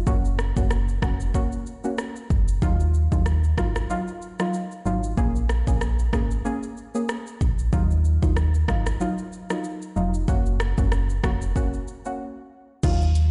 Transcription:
0.06 0.53 F#1 loud
0.06 0.52 A#3 loud
0.06 0.52 C#4 medium
0.06 0.52 F#4 loud
0.06 kick loud
0.06 shaker medium
0.25 shaker medium
0.39 cross-stick medium
0.39 shaker medium
0.56 0.99 F#1 loud
0.56 0.68 A#3 medium
0.56 0.68 C#4 medium
0.56 0.69 F#4 medium
0.56 kick loud
0.56 shaker medium
0.71 cross-stick medium
0.71 shaker medium
0.88 shaker medium
1.02 1.32 F1 loud
1.02 1.17 A#3 medium
1.02 1.18 C#4 medium
1.02 1.18 F#4 medium
1.02 kick medium
1.02 cross-stick medium
1.02 shaker soft
1.20 shaker medium
1.34 1.49 A#3 medium
1.34 1.50 C#4 medium
1.34 1.50 F#4 loud
1.34 kick medium
1.34 shaker medium
1.52 shaker medium
1.66 shaker soft
1.84 1.96 A#3 medium
1.84 1.96 C#4 medium
1.84 1.96 F#4 medium
1.84 shaker medium
1.98 cross-stick medium
1.98 shaker medium
2.16 shaker soft
2.30 2.60 F#1 medium
2.30 kick loud
2.30 shaker medium
2.48 shaker medium
2.62 3.08 D#2 loud
2.62 3.07 F#3 loud
2.62 3.08 D#4 medium
2.62 3.08 F4 loud
2.62 kick loud
2.62 shaker medium
2.80 shaker medium
2.94 shaker medium
3.12 3.54 D#2 loud
3.12 3.24 F#3 medium
3.12 3.24 D#4 medium
3.12 3.24 F4 medium
3.12 kick loud
3.12 shaker medium
3.26 cross-stick medium
3.26 shaker medium
3.44 shaker medium
3.58 3.87 G#1 loud
3.58 3.73 F#3 medium
3.58 3.73 D#4 medium
3.58 3.73 F4 medium
3.58 kick medium
3.58 cross-stick medium
3.58 shaker soft
3.76 cross-stick medium
3.76 shaker medium
3.89 4.05 F#3 medium
3.89 4.05 D#4 medium
3.89 4.05 F4 loud
3.89 shaker medium
4.08 shaker medium
4.22 shaker soft
4.39 4.82 F#3 medium
4.39 4.82 D#4 medium
4.39 4.82 F4 medium
4.39 cross-stick medium
4.39 shaker medium
4.53 shaker medium
4.71 shaker soft
4.85 5.15 G#1 medium
4.85 5.15 F#3 medium
4.85 5.15 D#4 medium
4.85 5.15 F4 medium
4.85 shaker medium
5.03 shaker medium
5.17 5.63 A#1 loud
5.17 5.63 A#3 loud
5.17 5.63 C#4 medium
5.17 5.63 G#4 loud
5.17 kick loud
5.17 shaker medium
5.35 shaker medium
5.49 cross-stick medium
5.49 shaker medium
5.67 6.09 A#1 medium
5.67 5.79 A#3 medium
5.67 5.79 C#4 medium
5.67 5.79 G#4 medium
5.67 kick loud
5.67 shaker medium
5.81 cross-stick medium
5.81 shaker medium
5.99 shaker medium
6.13 6.42 G#1 medium
6.13 6.28 A#3 medium
6.13 6.28 C#4 medium
6.13 6.28 G#4 medium
6.13 kick medium
6.13 cross-stick medium
6.13 shaker soft
6.31 shaker medium
6.45 6.60 A#3 medium
6.45 6.60 C#4 medium
6.45 6.60 G#4 loud
6.45 shaker medium
6.63 shaker medium
6.77 shaker soft
6.94 7.07 A#3 medium
6.94 7.07 C#4 medium
6.94 7.07 G#4 medium
6.94 shaker medium
7.09 cross-stick medium
7.09 shaker medium
7.27 shaker soft
7.41 7.70 A#1 medium
7.41 kick loud
7.41 shaker medium
7.59 shaker medium
7.72 8.19 D#2 loud
7.72 8.18 F#3 loud
7.72 8.18 D#4 medium
7.72 8.18 F4 loud
7.72 kick loud
7.72 shaker medium
7.91 shaker medium
8.05 shaker medium
8.22 8.65 D#2 medium
8.22 8.34 F#3 medium
8.22 8.34 D#4 medium
8.22 8.35 F4 medium
8.22 kick loud
8.22 shaker medium
8.37 cross-stick medium
8.37 shaker medium
8.54 shaker medium
8.68 8.98 G#1 medium
8.68 8.83 F#3 medium
8.68 8.84 D#4 medium
8.68 8.84 F4 medium
8.68 kick medium
8.68 cross-stick medium
8.68 shaker soft
8.86 cross-stick medium
8.86 shaker medium
9.00 9.15 F#3 loud
9.00 9.16 D#4 medium
9.00 9.16 F4 loud
9.00 shaker medium
9.18 shaker medium
9.32 shaker medium
9.50 9.93 F#3 medium
9.50 9.93 D#4 medium
9.50 9.93 F4 medium
9.50 cross-stick medium
9.50 shaker medium
9.64 shaker medium
9.82 shaker soft
9.96 10.25 F1 medium
9.96 10.26 F#3 medium
9.96 10.26 D#4 medium
9.96 10.26 F4 medium
9.96 shaker medium
10.14 shaker medium
10.28 10.74 F#1 loud
10.28 10.73 A#3 loud
10.28 10.74 C#4 medium
10.28 10.74 F#4 loud
10.28 kick loud
10.28 shaker medium
10.46 shaker medium
10.60 cross-stick loud
10.60 shaker medium
10.77 11.20 F#1 loud
10.77 10.90 A#3 medium
10.77 10.90 C#4 medium
10.77 10.90 F#4 medium
10.77 kick loud
10.77 shaker medium
10.92 cross-stick medium
10.92 shaker medium
11.10 shaker medium
11.24 11.53 F1 loud
11.24 11.39 A#3 medium
11.24 11.39 C#4 medium
11.24 11.39 F#4 medium
11.24 kick medium
11.24 cross-stick loud
11.24 shaker soft
11.42 shaker medium
11.55 11.71 A#3 medium
11.55 11.71 C#4 medium
11.55 11.71 F#4 loud
11.55 kick medium
11.55 shaker medium
11.73 shaker medium
11.88 shaker soft
12.05 12.17 A#3 medium
12.05 12.17 C#4 medium
12.05 12.18 F#4 medium
12.05 shaker medium
12.83 13.29 D#2 loud
12.83 13.29 F#3 loud
12.83 13.29 D#4 medium
12.83 13.29 F4 loud
12.83 kick loud
12.83 crash loud
12.83 shaker medium
13.01 shaker medium
13.15 closed hi-hat medium
13.15 shaker medium

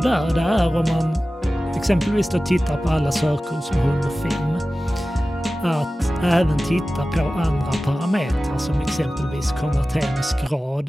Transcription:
0.00 0.47 C#2 medium
0.00 0.28 C#3 medium
0.00 1.39 F3 medium
0.00 0.29 B3 medium
0.00 1.39 C#4 medium
0.00 0.30 D#4 medium
0.00 1.40 D#4 medium
0.00 0.32 F4 medium
0.00 1.41 B4 medium
0.00 1.42 B4 medium
0.00 1.42 F5 medium
0.00 1.42 D#6 medium
0.00 closed hi-hat medium
0.29 0.58 C#3 medium
0.29 0.58 B3 medium
0.29 0.58 D#4 medium
0.29 0.56 F4 medium
0.29 kick medium
0.29 closed hi-hat medium
0.57 1.03 B1 medium
0.57 1.44 B3 soft
0.57 1.44 D#4 medium
0.57 1.46 F4 medium
0.57 kick medium
0.57 closed hi-hat medium
0.85 snare loud
0.85 closed hi-hat medium
1.00 closed hi-hat medium
1.15 kick medium
1.15 closed hi-hat medium
1.42 1.78 F#1 loud
1.42 3.68 F#3 medium
1.42 2.57 F#3 medium
1.42 2.58 A#3 medium
1.42 3.69 C#4 medium
1.42 3.69 F4 medium
1.42 5.97 A#4 medium
1.42 10.47 A#5 medium
1.42 5.97 F6 medium
1.42 kick loud
1.42 closed hi-hat medium
1.46 2.60 C#4 medium
1.46 2.60 F4 medium
1.46 3.70 A#4 medium
1.73 closed hi-hat soft
1.86 2.21 G#1 medium
1.86 kick medium
2.01 snare loud
2.01 closed hi-hat medium
2.29 2.75 F#1 medium
2.29 closed hi-hat medium
2.58 2.87 F#3 medium
2.58 2.87 A#3 medium
2.58 2.87 C#4 medium
2.58 2.85 F4 medium
2.58 kick medium
2.58 closed hi-hat medium
2.86 3.32 F1 medium
2.86 3.72 A#3 soft
2.86 3.74 C#4 medium
2.86 3.72 F4 medium
2.86 kick medium
2.86 closed hi-hat medium
3.14 snare loud
3.14 closed hi-hat medium
3.43 open hi-hat soft
3.71 4.07 F#1 loud
3.71 5.97 F#3 medium
3.71 4.86 F#3 medium
3.71 4.87 A#3 medium
3.71 5.97 C#4 medium
3.71 5.98 F4 medium
3.71 kick loud
3.71 closed hi-hat medium
3.75 4.88 C#4 medium
3.75 4.89 F4 medium
3.75 5.99 A#4 medium
4.02 closed hi-hat medium
4.16 4.50 G#1 medium
4.30 snare loud
4.30 closed hi-hat medium
4.58 5.04 F#1 medium
4.58 closed hi-hat medium
4.87 5.16 F#3 medium
4.87 5.16 A#3 medium
4.87 5.16 C#4 medium
4.87 5.14 F4 medium
4.87 kick medium
4.87 closed hi-hat medium
5.15 5.61 F1 medium
5.15 6.03 A#3 soft
5.15 6.05 C#4 medium
5.15 6.01 F4 medium
5.15 kick medium
5.15 closed hi-hat medium
5.44 snare loud
5.44 closed hi-hat medium
5.72 open hi-hat soft
5.99 6.36 E1 medium
5.99 7.15 E3 medium
5.99 8.25 F#3 medium
5.99 8.26 C#4 medium
5.99 8.27 E4 medium
5.99 8.28 G#4 medium
5.99 8.28 C#6 medium
5.99 kick loud
5.99 closed hi-hat medium
6.03 7.16 G#3 medium
6.03 7.17 C#4 medium
6.03 7.19 F#4 medium
6.03 8.28 G#4 medium
6.31 closed hi-hat medium
6.44 6.78 G#1 medium
6.44 kick medium
6.59 snare loud
6.59 closed hi-hat medium
6.87 7.33 F#1 medium
6.87 closed hi-hat medium
7.16 7.44 E3 medium
7.16 7.45 G#3 medium
7.16 7.44 C#4 medium
7.16 7.43 F#4 medium
7.16 kick medium
7.16 closed hi-hat medium
7.43 7.90 E1 medium
7.43 8.30 G#3 medium
7.43 8.32 C#4 medium
7.43 8.33 F#4 medium
7.43 kick medium
7.43 closed hi-hat medium
7.72 snare loud
7.72 closed hi-hat medium
8.01 open hi-hat medium
8.28 8.65 C#2 loud
8.28 9.42 C#3 medium
8.28 10.47 F#3 medium
8.28 9.44 B3 medium
8.28 10.47 C#4 medium
8.28 10.47 D#4 medium
8.28 9.45 D#4 medium
8.28 10.47 B4 medium
8.28 10.47 D#6 medium
8.28 kick loud
8.28 closed hi-hat medium
8.33 9.46 F#4 medium
8.33 10.47 B4 medium
8.45 closed hi-hat soft
8.59 closed hi-hat medium
8.72 9.07 D#2 medium
8.72 kick medium
8.72 snare soft
8.87 snare loud
8.87 closed hi-hat medium
9.16 9.62 C#2 medium
9.16 closed hi-hat medium
9.43 9.72 C#3 medium
9.43 9.73 B3 medium
9.43 9.72 D#4 medium
9.43 9.71 F#4 medium
9.43 kick medium
9.43 closed hi-hat medium
9.72 10.18 B1 medium
9.72 10.47 B3 soft
9.72 10.47 D#4 medium
9.72 10.47 F#4 medium
9.72 kick medium
9.72 closed hi-hat medium
10.01 10.16 C#5 medium
10.01 10.16 F5 medium
10.01 snare loud
10.01 closed hi-hat medium
10.16 10.44 D#5 medium
10.16 10.43 F#5 medium
10.16 closed hi-hat medium
10.30 kick medium
10.30 closed hi-hat medium

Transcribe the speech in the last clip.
där, det är om man exempelvis då tittar på alla sökord som har under fem att även titta på andra parametrar som exempelvis konverteringsgrad